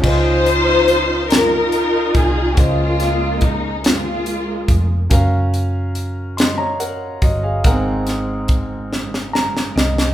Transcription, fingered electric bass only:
\new Staff \with { instrumentName = "Fingered electric bass" } { \clef bass \time 6/8 \key des \major \tempo 4. = 47 des,2~ des,8 c,8 | des,2~ des,8 f,,8 | ges,,2~ ges,,8 g,,8 | aes,,2~ aes,,8 c,8 | }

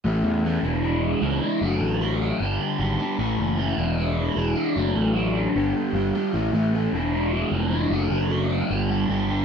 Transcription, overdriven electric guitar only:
\new Staff \with { instrumentName = "Overdriven electric guitar" } { \time 4/4 \key a \major \tempo 4 = 152 <a, e a cis' e'>4 <a, e a cis' e'>8 <e, b, e gis d' e'>8 <e gis d' e'>4 <e gis d' e'>8 <e gis d' e'>8 | <fis a d' fis'>4 <fis a d' fis'>8 <a d' fis'>8 <g, d g b d' g'>4 <g b d' g'>8 <g b d' g'>8 | <a, e a cis' e'>4 <a, e a cis' e'>8 <e, b, e gis d' e'>8 <e gis d' e'>4 <e gis d' e'>8 <e gis d' e'>8 | <fis a d' fis'>4 <fis a d' fis'>8 <a d' fis'>8 <g, d g b d' g'>4 <g b d' g'>8 <g b d' g'>8 |
<a, e a cis' e'>8 <a, e a cis' e'>8 <a, e a cis' e'>8 <e, b, e gis d' e'>8 <e, b, e gis d' e'>8 <e, b, e gis d' e'>8 <e, b, e gis d' e'>8 <e, b, e gis d' e'>8 | <fis a d' fis'>8 <fis a d' fis'>8 <fis a d' fis'>8 <fis a d' fis'>8 <g, d g b d' g'>8 <g, d g b d' g'>8 <g, d g b d' g'>8 <g, d g b d' g'>8 | }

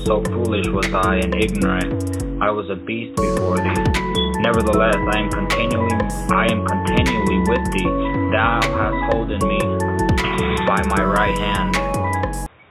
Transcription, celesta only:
\new Staff \with { instrumentName = "Celesta" } { \time 4/4 \key fis \dorian \tempo 4 = 154 r1 | r1 | <cis'' cis'''>4 <a'' a'''>8 <a'' a'''>8 <b'' b'''>4 <a'' a'''>4 | <e'' e'''>8 <b'' b'''>4. <cis'' cis'''>8. <b'' b'''>16 <gis'' gis'''>4 |
<cis'' cis'''>4 <a'' a'''>8 <a'' a'''>8 <b'' b'''>4 <a'' a'''>4 | <cis'' cis'''>8 <b'' b'''>4. <cis'' cis'''>8. <b'' b'''>16 <gis'' gis'''>8 r8 | <cis'' cis'''>4 <a'' a'''>8 <a'' a'''>8 <b'' b'''>4 <a'' a'''>4 | <e'' e'''>8 <b'' b'''>4. <cis'' cis'''>8. <b'' b'''>16 <gis'' gis'''>4 | }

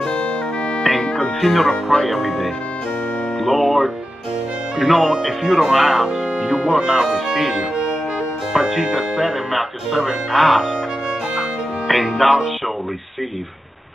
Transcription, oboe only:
\new Staff \with { instrumentName = "Oboe" } { \time 6/8 \key bes \dorian \tempo 4. = 86 c''8. bes'16 g'4~ g'16 aes'16 bes'8 | aes'8 bes'8 c''8 des''8. c''16 c''8 | bes'4. r4. | f''2. |
f''2. | g''4. g''4. | aes''2~ aes''8 r8 | f''2. |
ees''2. | }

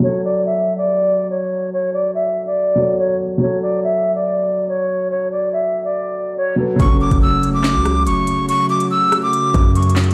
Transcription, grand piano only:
\new Staff \with { instrumentName = "Grand piano" } { \time 4/4 \key fis \minor \tempo 4 = 142 <fis fis' a'>1~ | <fis fis' a'>2~ <fis fis' a'>8 <fis fis' a' cis''>4. | <fis fis' a'>1~ | <fis fis' a'>2.~ <fis fis' a'>8 <fis fis' a' b'>8 |
<fis cis' fis' a'>1~ | <fis cis' fis' a'>1 | }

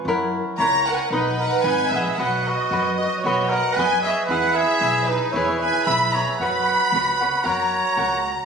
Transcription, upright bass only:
\new Staff \with { instrumentName = "Upright bass" } { \clef bass \time 2/4 \key b \major \tempo 4 = 114 fis,4 cis,4 | b,,4 gis,,8 ais,,8 | b,,4 fis,4 | b,,4 fis,4 |
e,4 b,,4 | e,4 b,,4 | fis,4 cis,4 | fis,4 cis,4 | }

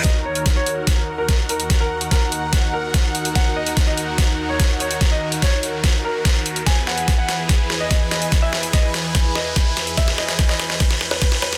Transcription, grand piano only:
\new Staff \with { instrumentName = "Grand piano" } { \time 4/4 \key ees \phrygian \tempo 4 = 145 ees''16 r16 des''8 r16 des''8 r4 bes'8 r16 bes'8 | r16 bes'8 r16 bes'8 r4 bes'8 r4 | ges''16 r16 ees''8 r16 ees''8 r4 des''8 r16 des''8 | r16 ees''8 r16 des''8 r4 bes'8 r4 |
gis''16 r16 ges''8 r16 ges''8 r4 ees''8 r16 ees''8 | r16 e''8 r16 ees''8 r4 ees''8 r4 | e''16 r16 ees''8 r16 ees''8 r4 b'8 r16 b'8 | }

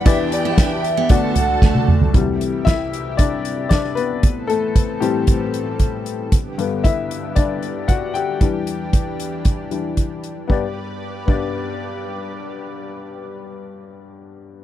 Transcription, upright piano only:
<<
  \new Staff \with { instrumentName = "Upright piano" } { \time 4/4 \key g \major \tempo 4 = 115 <b e' g' d''>4. r8 <a d' fis' d''>4. r8 | r4 <e' e''>4 <d' d''>4 <d' d''>8 <b b'>8~ | <b b'>8 <a a'>4 <g g'>2 r8 | r4 <e' e''>4 <d' d''>4 <fis' fis''>8 <g' g''>8~ |
<g' g''>2. r4 | <b d' g' d''>8 r4 <b d' g' d''>2~ <b d' g' d''>8~ | <b d' g' d''>1 | }
  \new Staff \with { instrumentName = "Upright piano" } { \clef bass \time 4/4 \key g \major <e, e>2 <d, d>2 | <c e g>4. r2 r8 | r4. <a, e c'>4. r4 | r8 <g, d b>8 r2. |
<e g d'>4. r4 <e g d'>8 r4 | g,8 r4 g,2~ g,8~ | g,1 | }
>>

